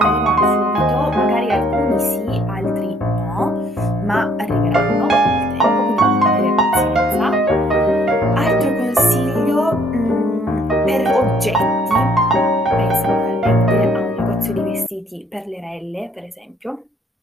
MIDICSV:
0, 0, Header, 1, 2, 480
1, 0, Start_track
1, 0, Tempo, 372208
1, 48, Time_signature, 4, 2, 24, 8
1, 19167, End_track
2, 0, Start_track
2, 0, Title_t, "Grand piano"
2, 0, Program_c, 0, 0
2, 0, Note_on_c, 0, 75, 59
2, 14, Note_on_c, 0, 87, 98
2, 46, Note_on_c, 0, 39, 67
2, 60, Note_on_c, 0, 78, 67
2, 66, Note_on_c, 0, 84, 69
2, 320, Note_off_c, 0, 87, 0
2, 336, Note_on_c, 0, 85, 90
2, 401, Note_off_c, 0, 85, 0
2, 462, Note_off_c, 0, 39, 0
2, 464, Note_off_c, 0, 84, 0
2, 483, Note_on_c, 0, 84, 89
2, 488, Note_off_c, 0, 75, 0
2, 518, Note_on_c, 0, 60, 47
2, 525, Note_on_c, 0, 56, 53
2, 526, Note_on_c, 0, 66, 56
2, 527, Note_off_c, 0, 78, 0
2, 543, Note_on_c, 0, 75, 62
2, 546, Note_on_c, 0, 78, 63
2, 852, Note_off_c, 0, 60, 0
2, 856, Note_off_c, 0, 56, 0
2, 856, Note_off_c, 0, 66, 0
2, 970, Note_on_c, 0, 80, 80
2, 1001, Note_off_c, 0, 84, 0
2, 1001, Note_on_c, 0, 39, 64
2, 1004, Note_on_c, 0, 51, 65
2, 1018, Note_off_c, 0, 75, 0
2, 1028, Note_on_c, 0, 72, 61
2, 1037, Note_on_c, 0, 75, 59
2, 1420, Note_off_c, 0, 39, 0
2, 1421, Note_off_c, 0, 51, 0
2, 1431, Note_off_c, 0, 80, 0
2, 1447, Note_off_c, 0, 78, 0
2, 1450, Note_on_c, 0, 80, 76
2, 1487, Note_on_c, 0, 56, 50
2, 1488, Note_off_c, 0, 75, 0
2, 1494, Note_off_c, 0, 72, 0
2, 1494, Note_on_c, 0, 60, 47
2, 1502, Note_on_c, 0, 66, 60
2, 1508, Note_on_c, 0, 75, 57
2, 1513, Note_on_c, 0, 72, 55
2, 1817, Note_off_c, 0, 56, 0
2, 1820, Note_off_c, 0, 60, 0
2, 1824, Note_off_c, 0, 66, 0
2, 1915, Note_off_c, 0, 80, 0
2, 1936, Note_on_c, 0, 79, 83
2, 1946, Note_off_c, 0, 75, 0
2, 1949, Note_off_c, 0, 72, 0
2, 1976, Note_on_c, 0, 39, 65
2, 1985, Note_on_c, 0, 70, 59
2, 1988, Note_on_c, 0, 73, 57
2, 2010, Note_off_c, 0, 79, 0
2, 2227, Note_on_c, 0, 77, 69
2, 2262, Note_off_c, 0, 70, 0
2, 2265, Note_off_c, 0, 73, 0
2, 2282, Note_on_c, 0, 70, 54
2, 2284, Note_on_c, 0, 73, 50
2, 2388, Note_off_c, 0, 39, 0
2, 2444, Note_on_c, 0, 61, 51
2, 2445, Note_on_c, 0, 55, 52
2, 2454, Note_on_c, 0, 63, 61
2, 2775, Note_off_c, 0, 61, 0
2, 2776, Note_off_c, 0, 55, 0
2, 2781, Note_off_c, 0, 63, 0
2, 2855, Note_off_c, 0, 77, 0
2, 2932, Note_on_c, 0, 34, 62
2, 3190, Note_off_c, 0, 70, 0
2, 3191, Note_off_c, 0, 73, 0
2, 3346, Note_off_c, 0, 34, 0
2, 3403, Note_on_c, 0, 55, 51
2, 3410, Note_on_c, 0, 61, 47
2, 3411, Note_on_c, 0, 63, 58
2, 3735, Note_off_c, 0, 55, 0
2, 3738, Note_off_c, 0, 61, 0
2, 3739, Note_off_c, 0, 63, 0
2, 3875, Note_on_c, 0, 34, 69
2, 4297, Note_off_c, 0, 34, 0
2, 4364, Note_on_c, 0, 55, 54
2, 4367, Note_on_c, 0, 61, 49
2, 4370, Note_on_c, 0, 63, 56
2, 4695, Note_off_c, 0, 55, 0
2, 4696, Note_off_c, 0, 61, 0
2, 4698, Note_off_c, 0, 63, 0
2, 4856, Note_on_c, 0, 34, 62
2, 5267, Note_off_c, 0, 34, 0
2, 5329, Note_on_c, 0, 55, 49
2, 5337, Note_on_c, 0, 61, 49
2, 5341, Note_on_c, 0, 63, 54
2, 5657, Note_off_c, 0, 55, 0
2, 5661, Note_off_c, 0, 61, 0
2, 5663, Note_off_c, 0, 63, 0
2, 5788, Note_on_c, 0, 50, 65
2, 5803, Note_on_c, 0, 34, 66
2, 6117, Note_on_c, 0, 77, 97
2, 6131, Note_on_c, 0, 74, 62
2, 6139, Note_on_c, 0, 68, 62
2, 6212, Note_off_c, 0, 50, 0
2, 6220, Note_off_c, 0, 34, 0
2, 6295, Note_on_c, 0, 56, 53
2, 6304, Note_on_c, 0, 58, 47
2, 6313, Note_on_c, 0, 62, 57
2, 6576, Note_on_c, 0, 80, 110
2, 6589, Note_off_c, 0, 74, 0
2, 6590, Note_off_c, 0, 77, 0
2, 6608, Note_on_c, 0, 74, 64
2, 6609, Note_on_c, 0, 77, 65
2, 6620, Note_off_c, 0, 56, 0
2, 6624, Note_off_c, 0, 58, 0
2, 6629, Note_off_c, 0, 62, 0
2, 6776, Note_on_c, 0, 29, 64
2, 7033, Note_off_c, 0, 80, 0
2, 7037, Note_off_c, 0, 68, 0
2, 7187, Note_off_c, 0, 29, 0
2, 7227, Note_on_c, 0, 82, 88
2, 7249, Note_off_c, 0, 77, 0
2, 7257, Note_off_c, 0, 74, 0
2, 7258, Note_on_c, 0, 56, 49
2, 7258, Note_on_c, 0, 58, 49
2, 7267, Note_on_c, 0, 62, 55
2, 7269, Note_on_c, 0, 77, 63
2, 7277, Note_on_c, 0, 74, 65
2, 7581, Note_off_c, 0, 56, 0
2, 7581, Note_off_c, 0, 58, 0
2, 7585, Note_off_c, 0, 62, 0
2, 7682, Note_off_c, 0, 82, 0
2, 7705, Note_off_c, 0, 77, 0
2, 7709, Note_off_c, 0, 74, 0
2, 7715, Note_on_c, 0, 85, 99
2, 7745, Note_on_c, 0, 44, 66
2, 7750, Note_on_c, 0, 60, 63
2, 7763, Note_on_c, 0, 78, 73
2, 8015, Note_on_c, 0, 84, 101
2, 8042, Note_off_c, 0, 85, 0
2, 8052, Note_off_c, 0, 78, 0
2, 8063, Note_on_c, 0, 75, 68
2, 8072, Note_on_c, 0, 78, 67
2, 8151, Note_off_c, 0, 44, 0
2, 8154, Note_off_c, 0, 60, 0
2, 8231, Note_on_c, 0, 56, 53
2, 8235, Note_on_c, 0, 60, 50
2, 8240, Note_on_c, 0, 66, 59
2, 8472, Note_off_c, 0, 84, 0
2, 8492, Note_on_c, 0, 82, 92
2, 8547, Note_off_c, 0, 56, 0
2, 8549, Note_off_c, 0, 60, 0
2, 8552, Note_off_c, 0, 66, 0
2, 8658, Note_off_c, 0, 78, 0
2, 8660, Note_off_c, 0, 82, 0
2, 8677, Note_on_c, 0, 78, 89
2, 8702, Note_on_c, 0, 39, 63
2, 8706, Note_off_c, 0, 75, 0
2, 8719, Note_on_c, 0, 72, 65
2, 8726, Note_on_c, 0, 75, 63
2, 8748, Note_off_c, 0, 78, 0
2, 8970, Note_on_c, 0, 77, 104
2, 8991, Note_off_c, 0, 72, 0
2, 9010, Note_on_c, 0, 72, 63
2, 9109, Note_off_c, 0, 39, 0
2, 9174, Note_on_c, 0, 56, 52
2, 9189, Note_on_c, 0, 60, 49
2, 9192, Note_on_c, 0, 66, 56
2, 9427, Note_off_c, 0, 75, 0
2, 9446, Note_on_c, 0, 75, 83
2, 9479, Note_off_c, 0, 77, 0
2, 9499, Note_off_c, 0, 56, 0
2, 9506, Note_off_c, 0, 60, 0
2, 9508, Note_off_c, 0, 66, 0
2, 9608, Note_off_c, 0, 72, 0
2, 9617, Note_off_c, 0, 75, 0
2, 9636, Note_on_c, 0, 73, 81
2, 9666, Note_on_c, 0, 39, 70
2, 9680, Note_on_c, 0, 67, 62
2, 9686, Note_on_c, 0, 70, 61
2, 9708, Note_off_c, 0, 73, 0
2, 9934, Note_on_c, 0, 75, 91
2, 9958, Note_off_c, 0, 67, 0
2, 9967, Note_off_c, 0, 70, 0
2, 9977, Note_on_c, 0, 67, 62
2, 9987, Note_on_c, 0, 70, 63
2, 10072, Note_off_c, 0, 39, 0
2, 10140, Note_on_c, 0, 55, 54
2, 10151, Note_on_c, 0, 61, 48
2, 10154, Note_on_c, 0, 63, 62
2, 10392, Note_off_c, 0, 75, 0
2, 10414, Note_on_c, 0, 77, 86
2, 10451, Note_off_c, 0, 70, 0
2, 10452, Note_on_c, 0, 73, 60
2, 10462, Note_off_c, 0, 55, 0
2, 10467, Note_off_c, 0, 61, 0
2, 10469, Note_off_c, 0, 63, 0
2, 10470, Note_on_c, 0, 70, 60
2, 10592, Note_on_c, 0, 34, 67
2, 10594, Note_on_c, 0, 46, 62
2, 10872, Note_off_c, 0, 77, 0
2, 10876, Note_off_c, 0, 67, 0
2, 10912, Note_on_c, 0, 75, 92
2, 10944, Note_off_c, 0, 70, 0
2, 10963, Note_on_c, 0, 70, 57
2, 10968, Note_on_c, 0, 67, 62
2, 11014, Note_off_c, 0, 34, 0
2, 11015, Note_off_c, 0, 46, 0
2, 11076, Note_on_c, 0, 55, 51
2, 11084, Note_on_c, 0, 61, 46
2, 11091, Note_on_c, 0, 63, 54
2, 11354, Note_off_c, 0, 73, 0
2, 11410, Note_off_c, 0, 55, 0
2, 11414, Note_off_c, 0, 61, 0
2, 11418, Note_off_c, 0, 63, 0
2, 11518, Note_off_c, 0, 75, 0
2, 11545, Note_off_c, 0, 70, 0
2, 11548, Note_off_c, 0, 67, 0
2, 11565, Note_on_c, 0, 74, 76
2, 11581, Note_on_c, 0, 34, 66
2, 11604, Note_on_c, 0, 68, 53
2, 11607, Note_on_c, 0, 65, 50
2, 11990, Note_off_c, 0, 34, 0
2, 12057, Note_on_c, 0, 56, 50
2, 12062, Note_on_c, 0, 62, 57
2, 12064, Note_on_c, 0, 58, 49
2, 12381, Note_off_c, 0, 56, 0
2, 12383, Note_off_c, 0, 62, 0
2, 12384, Note_off_c, 0, 58, 0
2, 12535, Note_on_c, 0, 29, 66
2, 12947, Note_off_c, 0, 29, 0
2, 12955, Note_off_c, 0, 74, 0
2, 12975, Note_off_c, 0, 68, 0
2, 12976, Note_off_c, 0, 65, 0
2, 13009, Note_on_c, 0, 56, 50
2, 13014, Note_on_c, 0, 58, 44
2, 13023, Note_on_c, 0, 62, 56
2, 13337, Note_off_c, 0, 56, 0
2, 13339, Note_off_c, 0, 58, 0
2, 13344, Note_off_c, 0, 62, 0
2, 13501, Note_on_c, 0, 39, 62
2, 13797, Note_on_c, 0, 75, 78
2, 13816, Note_on_c, 0, 70, 55
2, 13818, Note_on_c, 0, 67, 58
2, 13910, Note_off_c, 0, 39, 0
2, 13982, Note_on_c, 0, 55, 55
2, 13985, Note_on_c, 0, 63, 56
2, 13988, Note_on_c, 0, 61, 47
2, 14259, Note_on_c, 0, 79, 89
2, 14286, Note_off_c, 0, 70, 0
2, 14293, Note_off_c, 0, 75, 0
2, 14303, Note_off_c, 0, 55, 0
2, 14305, Note_off_c, 0, 63, 0
2, 14305, Note_on_c, 0, 70, 64
2, 14306, Note_off_c, 0, 61, 0
2, 14309, Note_on_c, 0, 73, 66
2, 14460, Note_on_c, 0, 34, 62
2, 14715, Note_off_c, 0, 79, 0
2, 14718, Note_off_c, 0, 67, 0
2, 14870, Note_off_c, 0, 34, 0
2, 14894, Note_on_c, 0, 82, 85
2, 14937, Note_off_c, 0, 73, 0
2, 14952, Note_on_c, 0, 55, 51
2, 14954, Note_on_c, 0, 79, 58
2, 14955, Note_on_c, 0, 61, 49
2, 14956, Note_on_c, 0, 73, 62
2, 14960, Note_on_c, 0, 63, 54
2, 15201, Note_off_c, 0, 70, 0
2, 15269, Note_off_c, 0, 55, 0
2, 15270, Note_off_c, 0, 61, 0
2, 15273, Note_off_c, 0, 63, 0
2, 15356, Note_off_c, 0, 82, 0
2, 15356, Note_on_c, 0, 85, 91
2, 15399, Note_off_c, 0, 79, 0
2, 15409, Note_on_c, 0, 34, 70
2, 15412, Note_on_c, 0, 82, 69
2, 15418, Note_on_c, 0, 79, 70
2, 15432, Note_off_c, 0, 85, 0
2, 15692, Note_on_c, 0, 84, 91
2, 15824, Note_off_c, 0, 34, 0
2, 15851, Note_off_c, 0, 73, 0
2, 15853, Note_off_c, 0, 82, 0
2, 15861, Note_off_c, 0, 84, 0
2, 15872, Note_on_c, 0, 82, 87
2, 15906, Note_on_c, 0, 55, 51
2, 15910, Note_off_c, 0, 79, 0
2, 15910, Note_on_c, 0, 63, 62
2, 15911, Note_on_c, 0, 61, 47
2, 15929, Note_on_c, 0, 73, 63
2, 15929, Note_on_c, 0, 79, 61
2, 16226, Note_off_c, 0, 55, 0
2, 16228, Note_off_c, 0, 61, 0
2, 16228, Note_off_c, 0, 63, 0
2, 16302, Note_off_c, 0, 79, 0
2, 16321, Note_on_c, 0, 79, 84
2, 16326, Note_off_c, 0, 82, 0
2, 16363, Note_off_c, 0, 73, 0
2, 16382, Note_on_c, 0, 73, 66
2, 16388, Note_on_c, 0, 70, 61
2, 16399, Note_on_c, 0, 34, 66
2, 16621, Note_off_c, 0, 79, 0
2, 16640, Note_on_c, 0, 79, 86
2, 16704, Note_off_c, 0, 79, 0
2, 16800, Note_off_c, 0, 34, 0
2, 16821, Note_on_c, 0, 79, 79
2, 16857, Note_off_c, 0, 70, 0
2, 16858, Note_on_c, 0, 55, 52
2, 16859, Note_on_c, 0, 61, 44
2, 16860, Note_on_c, 0, 63, 57
2, 16864, Note_off_c, 0, 73, 0
2, 16876, Note_on_c, 0, 70, 61
2, 16883, Note_on_c, 0, 73, 62
2, 17181, Note_off_c, 0, 55, 0
2, 17182, Note_off_c, 0, 61, 0
2, 17183, Note_off_c, 0, 63, 0
2, 17280, Note_off_c, 0, 79, 0
2, 17317, Note_on_c, 0, 77, 78
2, 17347, Note_on_c, 0, 46, 65
2, 17349, Note_off_c, 0, 73, 0
2, 17352, Note_off_c, 0, 70, 0
2, 17353, Note_on_c, 0, 34, 72
2, 17369, Note_on_c, 0, 73, 62
2, 17372, Note_on_c, 0, 70, 58
2, 17389, Note_off_c, 0, 77, 0
2, 17638, Note_on_c, 0, 75, 84
2, 17655, Note_off_c, 0, 70, 0
2, 17674, Note_on_c, 0, 70, 52
2, 17678, Note_on_c, 0, 67, 54
2, 17753, Note_off_c, 0, 46, 0
2, 17756, Note_off_c, 0, 34, 0
2, 17838, Note_on_c, 0, 55, 53
2, 17843, Note_on_c, 0, 61, 49
2, 17849, Note_on_c, 0, 63, 55
2, 18152, Note_off_c, 0, 55, 0
2, 18154, Note_off_c, 0, 61, 0
2, 18157, Note_off_c, 0, 63, 0
2, 18242, Note_off_c, 0, 75, 0
2, 18257, Note_off_c, 0, 73, 0
2, 18289, Note_on_c, 0, 46, 66
2, 18290, Note_on_c, 0, 34, 62
2, 18565, Note_off_c, 0, 70, 0
2, 18567, Note_off_c, 0, 67, 0
2, 18704, Note_off_c, 0, 34, 0
2, 18704, Note_off_c, 0, 46, 0
2, 18774, Note_on_c, 0, 55, 50
2, 18774, Note_on_c, 0, 61, 45
2, 18792, Note_on_c, 0, 63, 58
2, 19099, Note_off_c, 0, 55, 0
2, 19100, Note_off_c, 0, 61, 0
2, 19108, Note_off_c, 0, 63, 0
2, 19167, End_track
0, 0, End_of_file